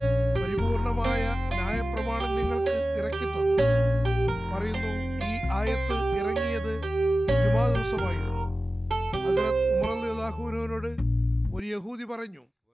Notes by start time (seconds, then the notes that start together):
Already playing: A#1 C#4
0.34 G1 G4
0.58 F1 A#4
1.04 C4
1.51 F4
1.73 C2
1.97 C4
2.20 G4
2.42 D#2
2.66 C#4
3.12 G4
3.58 A#1 C#4
4.05 G4
4.27 F1 A#4
4.74 C4
5.21 F4
5.43 C2
5.67 C4
5.90 G4
6.12 D#2
6.36 C#4
6.83 G4
7.28 A#1 C#4
7.74 G1 G4
7.97 F1 A#4
8.91 A4
9.13 C2 G4
9.37 C5
9.82 D#2 A4
10.98 A#1
11.45 G1